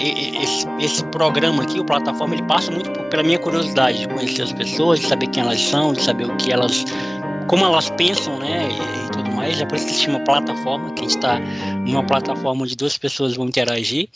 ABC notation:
X:1
M:4/4
L:1/16
Q:1/4=96
K:Cm
V:1 name="Clean electric guitar"
G2 G8 z6 | c2 d2 c2 c4 G6 | G2 F4 G6 z4 | c2 d2 c3 A4 G F4 |
E3 B4 A B4 G4 |]
V:2 name="Grand piano"
[B,EGB]2 [B,EGB]2 [B,EGc]2 [B,EGc]2 [B,EGc]2 [B,EGc]2 [B,EGBb]2 [B,EGce]2 | [DEGc]2 [DEGc]2 [DEGe]2 [DEGe]2 [DEGe]2 [DEGB]2 [DEGe]2 [DEGc]2 | [DEGB]2 [DEGe]2 [DEGc]2 [DEGc]2 [DEGc]2 [DEGc]2 [DEGc]2 [DEGB]2 | [CEAB]2 [CEAB]2 [CEAB]2 [CEAc]2 [CEAc]2 [CEAB]2 [CEAc]2 [B,EGB]2- |
[B,EGB]2 [B,EGc]2 [B,EGc]2 [B,EGc]2 [B,DGB]2 [B,DGB]2 [B,DGc]2 [B,DGB]2 |]
V:3 name="Grand piano" clef=bass
E,4 z12 | C,6 z8 z2 | C,6 z8 z2 | A,,6 z8 E,2- |
E,4 z4 G,,6 z2 |]
V:4 name="Analog synth bass" clef=bass
E,,4- E,, z E,,2 E,,2 E,2 E,,2 B,,,2 | C,,4- C,, z C,,2 C,,2 C,2 C,,2 B,,,2 | C,,4- C,, z C,,2 C,,2 C,2 C,,2 G,,,2 | A,,,4- A,,, z A,,,2 A,,,2 A,,2 A,,,2 E,,2- |
E,,4- E,, z E,,2 G,,,2 G,,2 G,,,2 F,,,2 |]